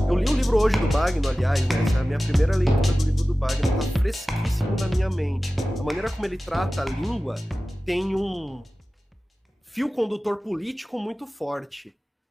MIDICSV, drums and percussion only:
0, 0, Header, 1, 2, 480
1, 0, Start_track
1, 0, Key_signature, 3, "minor"
1, 0, Tempo, 645161
1, 1746, Time_signature, 4, 2, 24, 8
1, 9024, End_track
2, 0, Start_track
2, 0, Title_t, "Drums"
2, 198, Note_on_c, 9, 46, 57
2, 203, Note_on_c, 9, 69, 69
2, 272, Note_off_c, 9, 46, 0
2, 278, Note_off_c, 9, 69, 0
2, 318, Note_on_c, 9, 69, 57
2, 392, Note_off_c, 9, 69, 0
2, 443, Note_on_c, 9, 69, 33
2, 517, Note_off_c, 9, 69, 0
2, 550, Note_on_c, 9, 26, 71
2, 550, Note_on_c, 9, 45, 78
2, 624, Note_off_c, 9, 26, 0
2, 624, Note_off_c, 9, 45, 0
2, 673, Note_on_c, 9, 36, 60
2, 677, Note_on_c, 9, 46, 53
2, 683, Note_on_c, 9, 69, 69
2, 747, Note_off_c, 9, 36, 0
2, 752, Note_off_c, 9, 46, 0
2, 757, Note_off_c, 9, 69, 0
2, 795, Note_on_c, 9, 69, 61
2, 870, Note_off_c, 9, 69, 0
2, 919, Note_on_c, 9, 46, 42
2, 924, Note_on_c, 9, 69, 34
2, 993, Note_off_c, 9, 46, 0
2, 999, Note_off_c, 9, 69, 0
2, 1158, Note_on_c, 9, 46, 51
2, 1163, Note_on_c, 9, 69, 65
2, 1232, Note_off_c, 9, 46, 0
2, 1237, Note_off_c, 9, 69, 0
2, 1269, Note_on_c, 9, 26, 75
2, 1269, Note_on_c, 9, 45, 81
2, 1274, Note_on_c, 9, 69, 58
2, 1343, Note_off_c, 9, 26, 0
2, 1343, Note_off_c, 9, 45, 0
2, 1349, Note_off_c, 9, 69, 0
2, 1391, Note_on_c, 9, 36, 109
2, 1398, Note_on_c, 9, 46, 40
2, 1404, Note_on_c, 9, 69, 32
2, 1466, Note_off_c, 9, 36, 0
2, 1473, Note_off_c, 9, 46, 0
2, 1478, Note_off_c, 9, 69, 0
2, 1636, Note_on_c, 9, 46, 48
2, 1642, Note_on_c, 9, 69, 68
2, 1711, Note_off_c, 9, 46, 0
2, 1716, Note_off_c, 9, 69, 0
2, 1743, Note_on_c, 9, 36, 117
2, 1751, Note_on_c, 9, 69, 52
2, 1817, Note_off_c, 9, 36, 0
2, 1825, Note_off_c, 9, 69, 0
2, 1879, Note_on_c, 9, 69, 30
2, 1954, Note_off_c, 9, 69, 0
2, 1984, Note_on_c, 9, 45, 89
2, 2059, Note_off_c, 9, 45, 0
2, 2111, Note_on_c, 9, 46, 54
2, 2117, Note_on_c, 9, 69, 67
2, 2186, Note_off_c, 9, 46, 0
2, 2191, Note_off_c, 9, 69, 0
2, 2229, Note_on_c, 9, 69, 54
2, 2303, Note_off_c, 9, 69, 0
2, 2362, Note_on_c, 9, 69, 31
2, 2436, Note_off_c, 9, 69, 0
2, 2596, Note_on_c, 9, 46, 57
2, 2602, Note_on_c, 9, 69, 67
2, 2671, Note_off_c, 9, 46, 0
2, 2676, Note_off_c, 9, 69, 0
2, 2702, Note_on_c, 9, 36, 66
2, 2708, Note_on_c, 9, 45, 88
2, 2713, Note_on_c, 9, 69, 54
2, 2777, Note_off_c, 9, 36, 0
2, 2782, Note_off_c, 9, 45, 0
2, 2788, Note_off_c, 9, 69, 0
2, 2836, Note_on_c, 9, 46, 45
2, 2841, Note_on_c, 9, 69, 30
2, 2910, Note_off_c, 9, 46, 0
2, 2916, Note_off_c, 9, 69, 0
2, 2943, Note_on_c, 9, 36, 98
2, 3017, Note_off_c, 9, 36, 0
2, 3077, Note_on_c, 9, 46, 54
2, 3082, Note_on_c, 9, 69, 60
2, 3151, Note_off_c, 9, 46, 0
2, 3156, Note_off_c, 9, 69, 0
2, 3189, Note_on_c, 9, 26, 77
2, 3195, Note_on_c, 9, 69, 53
2, 3264, Note_off_c, 9, 26, 0
2, 3269, Note_off_c, 9, 69, 0
2, 3310, Note_on_c, 9, 36, 97
2, 3317, Note_on_c, 9, 46, 42
2, 3322, Note_on_c, 9, 69, 30
2, 3385, Note_off_c, 9, 36, 0
2, 3391, Note_off_c, 9, 46, 0
2, 3397, Note_off_c, 9, 69, 0
2, 3428, Note_on_c, 9, 45, 84
2, 3502, Note_off_c, 9, 45, 0
2, 3557, Note_on_c, 9, 46, 53
2, 3562, Note_on_c, 9, 69, 65
2, 3631, Note_off_c, 9, 46, 0
2, 3637, Note_off_c, 9, 69, 0
2, 3663, Note_on_c, 9, 36, 120
2, 3676, Note_on_c, 9, 69, 50
2, 3737, Note_off_c, 9, 36, 0
2, 3751, Note_off_c, 9, 69, 0
2, 3805, Note_on_c, 9, 69, 30
2, 3879, Note_off_c, 9, 69, 0
2, 4041, Note_on_c, 9, 46, 57
2, 4046, Note_on_c, 9, 69, 69
2, 4115, Note_off_c, 9, 46, 0
2, 4120, Note_off_c, 9, 69, 0
2, 4151, Note_on_c, 9, 45, 88
2, 4156, Note_on_c, 9, 69, 55
2, 4225, Note_off_c, 9, 45, 0
2, 4230, Note_off_c, 9, 69, 0
2, 4285, Note_on_c, 9, 69, 30
2, 4359, Note_off_c, 9, 69, 0
2, 4391, Note_on_c, 9, 26, 82
2, 4466, Note_off_c, 9, 26, 0
2, 4512, Note_on_c, 9, 36, 61
2, 4516, Note_on_c, 9, 46, 59
2, 4521, Note_on_c, 9, 69, 62
2, 4587, Note_off_c, 9, 36, 0
2, 4590, Note_off_c, 9, 46, 0
2, 4596, Note_off_c, 9, 69, 0
2, 4636, Note_on_c, 9, 69, 55
2, 4710, Note_off_c, 9, 69, 0
2, 4759, Note_on_c, 9, 46, 45
2, 4765, Note_on_c, 9, 69, 31
2, 4834, Note_off_c, 9, 46, 0
2, 4839, Note_off_c, 9, 69, 0
2, 4871, Note_on_c, 9, 45, 86
2, 4946, Note_off_c, 9, 45, 0
2, 5001, Note_on_c, 9, 46, 59
2, 5007, Note_on_c, 9, 69, 67
2, 5076, Note_off_c, 9, 46, 0
2, 5081, Note_off_c, 9, 69, 0
2, 5113, Note_on_c, 9, 26, 76
2, 5118, Note_on_c, 9, 69, 55
2, 5187, Note_off_c, 9, 26, 0
2, 5193, Note_off_c, 9, 69, 0
2, 5233, Note_on_c, 9, 36, 92
2, 5241, Note_on_c, 9, 46, 46
2, 5246, Note_on_c, 9, 69, 32
2, 5307, Note_off_c, 9, 36, 0
2, 5315, Note_off_c, 9, 46, 0
2, 5320, Note_off_c, 9, 69, 0
2, 5479, Note_on_c, 9, 46, 58
2, 5484, Note_on_c, 9, 69, 66
2, 5553, Note_off_c, 9, 46, 0
2, 5559, Note_off_c, 9, 69, 0
2, 5586, Note_on_c, 9, 36, 116
2, 5589, Note_on_c, 9, 45, 78
2, 5594, Note_on_c, 9, 69, 53
2, 5660, Note_off_c, 9, 36, 0
2, 5663, Note_off_c, 9, 45, 0
2, 5669, Note_off_c, 9, 69, 0
2, 5718, Note_on_c, 9, 46, 30
2, 5724, Note_on_c, 9, 69, 30
2, 5793, Note_off_c, 9, 46, 0
2, 5798, Note_off_c, 9, 69, 0
2, 5958, Note_on_c, 9, 46, 63
2, 5964, Note_on_c, 9, 69, 66
2, 6033, Note_off_c, 9, 46, 0
2, 6038, Note_off_c, 9, 69, 0
2, 6075, Note_on_c, 9, 69, 55
2, 6150, Note_off_c, 9, 69, 0
2, 6204, Note_on_c, 9, 69, 31
2, 6279, Note_off_c, 9, 69, 0
2, 6307, Note_on_c, 9, 45, 86
2, 6381, Note_off_c, 9, 45, 0
2, 6435, Note_on_c, 9, 46, 64
2, 6441, Note_on_c, 9, 69, 65
2, 6509, Note_off_c, 9, 46, 0
2, 6515, Note_off_c, 9, 69, 0
2, 6545, Note_on_c, 9, 36, 64
2, 6555, Note_on_c, 9, 69, 62
2, 6620, Note_off_c, 9, 36, 0
2, 6629, Note_off_c, 9, 69, 0
2, 6679, Note_on_c, 9, 46, 45
2, 6684, Note_on_c, 9, 69, 32
2, 6753, Note_off_c, 9, 46, 0
2, 6759, Note_off_c, 9, 69, 0
2, 6785, Note_on_c, 9, 36, 107
2, 6859, Note_off_c, 9, 36, 0
2, 6919, Note_on_c, 9, 46, 59
2, 6924, Note_on_c, 9, 69, 70
2, 6993, Note_off_c, 9, 46, 0
2, 6999, Note_off_c, 9, 69, 0
2, 7033, Note_on_c, 9, 26, 78
2, 7033, Note_on_c, 9, 45, 76
2, 7038, Note_on_c, 9, 69, 51
2, 7107, Note_off_c, 9, 26, 0
2, 7107, Note_off_c, 9, 45, 0
2, 7113, Note_off_c, 9, 69, 0
2, 7152, Note_on_c, 9, 36, 107
2, 7159, Note_on_c, 9, 46, 45
2, 7164, Note_on_c, 9, 69, 31
2, 7227, Note_off_c, 9, 36, 0
2, 7233, Note_off_c, 9, 46, 0
2, 7239, Note_off_c, 9, 69, 0
2, 7397, Note_on_c, 9, 46, 56
2, 7402, Note_on_c, 9, 69, 62
2, 7471, Note_off_c, 9, 46, 0
2, 7477, Note_off_c, 9, 69, 0
2, 9024, End_track
0, 0, End_of_file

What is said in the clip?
Eu li o livro hoje do Bagno, aliás, né? Essa é a minha primeira leitura do livro do Bagno, tá fresquíssimo na minha mente. A maneira como ele trata a língua tem um fio condutor político muito forte